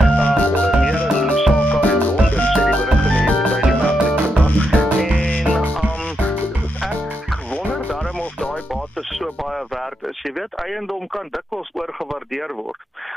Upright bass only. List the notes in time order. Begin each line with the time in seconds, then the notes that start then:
0.00 D2
0.37 F2
0.74 D2
1.47 D2
1.83 F2
2.19 G1
2.91 G1
3.28 A#1
3.63 D2
4.37 D2
4.73 F2
5.10 D2
5.83 F2
6.19 A1
6.55 D2
7.28 F2
7.65 A1
8.01 G1
8.74 A#1
9.11 D2
9.47 A1
10.20 C#2
10.57 E2